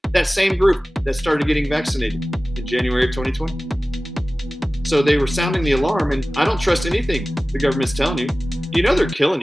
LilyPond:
<<
  \new Staff \with { instrumentName = "Synth drone" } { \clef bass \time 4/4 \key c \major \tempo 4 = 131 <e b>1~ | <e b>1~ | <e b>1~ | <e b>1~ |
<e b>1 | }
  \new DrumStaff \with { instrumentName = "Drums" } \drummode { \time 4/4 <hh bd>16 hh16 hh16 hh16 <hh bd>16 hh16 hh16 hh16 <hh bd>16 hh16 hh16 hh16 <hh bd>16 hh16 hh16 hh16 | <hh bd>16 hh16 hh16 hh16 <hh bd>16 hh16 hh16 hh16 <hh bd>16 hh16 <hh bd>16 hh16 <hh bd>16 hh16 hh16 hh16 | <hh bd>16 hh16 hh16 hh16 <hh bd>16 hh16 hh16 hh16 <hh bd>16 hh16 hh16 hh16 <hh bd>16 hh16 hh16 hh16 | <hh bd>16 hh16 hh16 hh16 <hh bd>16 hh16 hh16 hh16 <hh bd>16 hh16 <hh bd>16 hh16 <hh bd>16 hh16 hh16 hh16 |
<hh bd>16 hh16 hh16 hh16 <hh bd>16 hh16 hh16 hh16 <hh bd>16 hh16 hh16 hh16 <hh bd>16 hh16 hh16 hh16 | }
>>